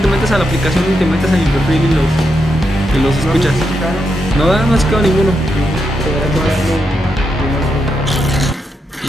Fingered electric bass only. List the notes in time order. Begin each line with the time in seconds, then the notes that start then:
0.04 C1
0.75 F#1
1.46 C#1
1.91 D#1
2.62 G1
2.88 C1
3.60 F#1
4.31 C#1
4.77 D#1
5.48 G1
5.73 C1
6.44 F#1
7.17 C#1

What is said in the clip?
te metes a la aplicación y te metes a mi perfil y los y los No escuchas? he checado, güey. ¿No va? ¿No has checado ninguno? No. Deberás Nomás- checarlo, güey. Nomás uno.